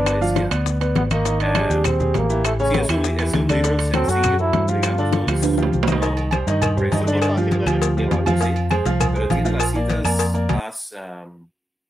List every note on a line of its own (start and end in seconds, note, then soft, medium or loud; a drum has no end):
0.00 0.45 G1 medium
0.00 0.16 B3 medium
0.00 0.48 D4 medium
0.00 0.16 B4 medium
0.00 0.16 D5 medium
0.06 high bongo medium
0.06 high conga soft
0.06 high timbale medium
0.06 claves medium
0.06 maracas medium
0.21 0.46 F3 medium
0.21 0.46 F4 medium
0.21 0.46 F5 medium
0.21 high bongo soft
0.21 high conga soft
0.21 maracas soft
0.36 high bongo medium
0.36 high conga medium
0.36 high timbale medium
0.36 maracas soft
0.51 0.93 D2 medium
0.51 0.75 B3 medium
0.51 0.76 B4 medium
0.51 0.76 D5 medium
0.51 high bongo soft
0.51 high conga soft
0.51 high timbale medium
0.51 claves medium
0.51 maracas medium
0.66 high bongo medium
0.66 high conga soft
0.66 maracas medium
0.81 1.05 B3 medium
0.81 1.05 B4 medium
0.81 1.06 D5 medium
0.81 high bongo soft
0.81 high conga soft
0.81 high timbale medium
0.81 maracas soft
0.95 1.65 G#1 medium
0.95 1.03 B3 medium
0.95 high bongo soft
0.95 low bongo medium
0.95 high conga medium
0.95 high timbale medium
0.95 low timbale medium
0.95 maracas soft
1.11 1.23 D#3 medium
1.11 1.39 A#3 medium
1.11 1.23 D#4 medium
1.11 1.23 D#5 medium
1.11 high conga medium
1.11 high timbale medium
1.11 claves medium
1.11 maracas medium
1.25 1.50 D#3 medium
1.25 1.50 D#4 medium
1.25 1.50 D#5 medium
1.25 high bongo medium
1.25 high conga soft
1.25 high timbale medium
1.25 maracas medium
1.40 1.83 D4 loud
1.40 high bongo soft
1.40 high conga soft
1.40 high timbale medium
1.40 maracas soft
1.55 1.67 G3 medium
1.55 1.68 G4 medium
1.55 1.68 G#4 medium
1.55 high bongo medium
1.55 high conga medium
1.55 high timbale loud
1.55 claves medium
1.55 maracas soft
1.70 2.12 D#2 loud
1.70 1.95 G3 medium
1.70 1.95 G4 medium
1.70 1.95 G#4 medium
1.70 high bongo soft
1.70 high conga soft
1.70 maracas medium
1.84 2.13 C4 medium
1.84 high bongo medium
1.84 high conga soft
1.84 low conga medium
1.84 high timbale medium
1.84 claves medium
1.84 maracas medium
1.99 2.24 G3 medium
1.99 2.24 G4 medium
1.99 2.25 G#4 medium
1.99 high bongo soft
1.99 high conga soft
1.99 low conga medium
1.99 maracas soft
2.14 2.84 A1 loud
2.14 2.44 A#3 medium
2.14 high bongo soft
2.14 low bongo medium
2.14 high conga medium
2.14 high timbale medium
2.14 low timbale medium
2.14 maracas soft
2.29 2.54 E3 medium
2.29 2.54 E4 medium
2.29 2.54 G4 medium
2.29 maracas medium
2.45 2.52 A3 medium
2.45 high bongo medium
2.45 high conga soft
2.45 high timbale medium
2.45 claves medium
2.45 maracas medium
2.59 2.84 C#3 medium
2.59 2.84 C#4 loud
2.59 2.88 C#4 medium
2.59 2.84 C#5 medium
2.59 high bongo soft
2.59 high conga soft
2.59 maracas soft
2.74 high bongo medium
2.74 high conga medium
2.74 high timbale medium
2.74 maracas soft
2.89 3.31 E2 loud
2.89 3.14 E3 medium
2.89 3.14 E4 medium
2.89 3.14 G4 medium
2.89 high bongo soft
2.89 high conga soft
2.89 high timbale loud
2.89 claves medium
2.89 maracas medium
3.04 high bongo medium
3.04 high conga soft
3.04 maracas medium
3.19 3.44 E3 medium
3.19 3.44 E4 medium
3.19 3.44 G4 medium
3.19 high bongo soft
3.19 high conga soft
3.19 high timbale medium
3.19 maracas soft
3.34 4.03 D2 loud
3.34 high bongo soft
3.34 low bongo medium
3.34 high conga medium
3.34 high timbale medium
3.34 maracas soft
3.49 3.62 D3 medium
3.49 3.62 D4 medium
3.49 3.62 D5 loud
3.49 high conga medium
3.49 high timbale medium
3.49 claves medium
3.49 maracas medium
3.64 3.89 D3 medium
3.64 3.89 D4 medium
3.64 3.89 D5 medium
3.64 high bongo medium
3.64 high conga soft
3.64 high timbale medium
3.64 maracas medium
3.79 high bongo soft
3.79 high conga soft
3.79 high timbale medium
3.79 maracas soft
3.94 4.06 F#3 medium
3.94 4.11 C4 loud
3.94 4.06 F#4 medium
3.94 4.07 A4 medium
3.94 high bongo medium
3.94 high conga medium
3.94 high timbale medium
3.94 claves medium
3.94 maracas soft
4.08 4.50 F#2 medium
4.08 4.33 F#3 medium
4.08 4.39 F#4 loud
4.08 4.34 F#4 medium
4.08 4.34 A4 medium
4.08 high bongo soft
4.08 high conga soft
4.08 maracas medium
4.23 high bongo medium
4.23 high conga soft
4.23 low conga medium
4.23 high timbale medium
4.23 claves medium
4.23 maracas medium
4.39 4.63 F#3 medium
4.39 4.70 E4 loud
4.39 4.63 F#4 medium
4.39 4.64 A4 medium
4.39 high bongo soft
4.39 high conga soft
4.39 maracas soft
4.53 5.22 G2 medium
4.53 high bongo soft
4.53 low bongo medium
4.53 high conga medium
4.53 high timbale medium
4.53 low timbale medium
4.53 maracas soft
4.68 4.93 F3 medium
4.68 4.93 F4 medium
4.68 5.28 F4 medium
4.68 4.93 G4 medium
4.68 maracas medium
4.83 high bongo medium
4.83 high conga soft
4.83 high timbale medium
4.83 claves medium
4.83 maracas medium
4.98 5.23 D3 medium
4.98 5.23 D4 loud
4.98 5.23 D5 medium
4.98 high bongo soft
4.98 high conga soft
4.98 maracas soft
5.13 high bongo medium
5.13 high conga medium
5.13 high timbale medium
5.13 maracas soft
5.27 5.69 D2 medium
5.27 5.52 F3 medium
5.27 5.53 F4 medium
5.27 5.53 G4 medium
5.27 high bongo soft
5.27 high conga soft
5.27 high timbale loud
5.27 claves medium
5.27 maracas medium
5.42 high bongo medium
5.42 high timbale medium
5.42 maracas medium
5.53 high timbale medium
5.58 5.82 F3 medium
5.58 5.82 F4 medium
5.58 5.83 G4 medium
5.58 high bongo medium
5.58 high conga soft
5.58 maracas soft
5.63 low timbale medium
5.72 6.42 C2 medium
5.72 high conga medium
5.72 maracas soft
5.83 low timbale loud
5.87 6.00 D#3 medium
5.87 6.00 D#4 medium
5.87 6.00 D#5 medium
5.87 low bongo medium
5.87 high conga medium
5.87 claves medium
5.87 maracas medium
5.92 low timbale loud
6.02 6.27 D#3 medium
6.02 6.27 D#4 medium
6.02 6.27 D#5 medium
6.02 cowbell loud
6.02 high conga soft
6.02 low agogo medium
6.02 maracas medium
6.17 high conga soft
6.17 low agogo medium
6.17 maracas soft
6.31 6.45 G3 medium
6.31 6.45 G4 medium
6.31 6.45 C5 medium
6.31 cowbell medium
6.31 high conga medium
6.31 low agogo loud
6.31 claves medium
6.31 maracas soft
6.47 6.89 G2 medium
6.47 6.72 D#3 medium
6.47 6.72 D#4 medium
6.47 6.72 D#5 medium
6.47 cowbell medium
6.47 high conga soft
6.47 maracas medium
6.62 cowbell loud
6.62 high conga soft
6.62 low conga medium
6.62 low agogo loud
6.62 claves medium
6.62 maracas medium
6.77 6.89 G3 medium
6.77 6.89 G4 medium
6.77 6.89 C5 medium
6.77 high conga soft
6.77 low conga medium
6.77 maracas soft
6.92 7.61 G2 loud
6.92 7.04 D#3 medium
6.92 7.04 D#4 medium
6.92 7.05 D#5 medium
6.92 cowbell medium
6.92 high conga medium
6.92 low agogo medium
6.92 maracas soft
7.07 7.31 D3 medium
7.07 7.32 D4 medium
7.07 7.32 D5 medium
7.07 maracas medium
7.22 cowbell loud
7.22 high conga soft
7.22 low agogo loud
7.22 claves medium
7.22 maracas loud
7.37 7.61 F3 medium
7.37 7.62 F4 medium
7.37 7.62 G4 medium
7.37 high conga soft
7.37 maracas soft
7.51 cowbell medium
7.51 high conga medium
7.51 low agogo medium
7.51 maracas soft
7.66 8.08 D2 loud
7.66 7.91 F3 medium
7.66 7.92 F4 medium
7.66 7.92 G4 medium
7.66 cowbell medium
7.66 high conga soft
7.66 low agogo loud
7.66 claves medium
7.66 maracas medium
7.82 cowbell loud
7.82 high conga soft
7.82 low agogo medium
7.82 maracas medium
7.96 8.21 F3 medium
7.96 8.21 F4 medium
7.96 8.22 G4 medium
7.96 high conga soft
7.96 maracas soft
8.11 8.80 F2 loud
8.11 cowbell medium
8.11 high conga medium
8.11 low timbale medium
8.11 low agogo medium
8.11 maracas soft
8.26 8.39 F3 loud
8.26 8.39 F4 loud
8.26 8.39 F5 medium
8.26 high conga medium
8.26 low agogo loud
8.26 claves medium
8.26 maracas medium
8.41 8.66 F3 medium
8.41 8.66 F4 medium
8.41 8.66 F5 medium
8.41 cowbell loud
8.41 low agogo medium
8.41 maracas medium
8.56 high conga soft
8.56 low agogo medium
8.56 maracas soft
8.71 8.83 G#3 medium
8.71 8.84 G#4 medium
8.71 8.84 C5 medium
8.71 cowbell medium
8.71 high conga medium
8.71 low agogo loud
8.71 claves medium
8.71 maracas soft
8.85 9.27 C2 medium
8.85 9.10 F3 medium
8.85 9.11 F4 medium
8.85 9.11 F5 loud
8.85 cowbell medium
8.85 high conga soft
8.85 maracas medium
9.01 cowbell loud
9.01 high conga soft
9.01 low conga medium
9.01 low agogo loud
9.01 claves medium
9.01 maracas medium
9.15 9.28 G#3 medium
9.15 9.28 G#4 medium
9.15 9.28 C5 medium
9.15 high conga soft
9.15 maracas soft
9.30 9.99 A#1 medium
9.30 9.43 F3 medium
9.30 9.43 F4 medium
9.30 9.43 F5 medium
9.30 cowbell medium
9.30 high conga medium
9.30 low agogo medium
9.30 maracas soft
9.45 9.70 F3 medium
9.45 9.70 F4 medium
9.45 9.70 F5 medium
9.45 maracas medium
9.60 cowbell loud
9.60 high conga soft
9.60 low agogo loud
9.60 claves medium
9.60 maracas medium
9.75 10.00 A#3 medium
9.75 10.00 A#4 medium
9.75 10.00 D5 medium
9.75 high conga soft
9.75 maracas soft
9.89 cowbell medium
9.89 high conga medium
9.89 low agogo medium
9.89 maracas soft
10.04 10.46 F2 medium
10.04 10.29 A#3 medium
10.04 10.29 A#4 medium
10.04 10.29 D5 medium
10.04 cowbell medium
10.04 high conga soft
10.04 low agogo loud
10.04 claves medium
10.04 maracas medium
10.19 cowbell loud
10.19 high conga soft
10.19 low agogo medium
10.19 maracas medium
10.34 10.59 A#3 medium
10.34 10.59 A#4 medium
10.34 10.59 D5 medium
10.34 high conga soft
10.34 maracas soft
10.49 10.60 C2 medium
10.49 cowbell medium
10.49 high conga medium
10.49 low timbale medium
10.49 low agogo medium
10.49 maracas soft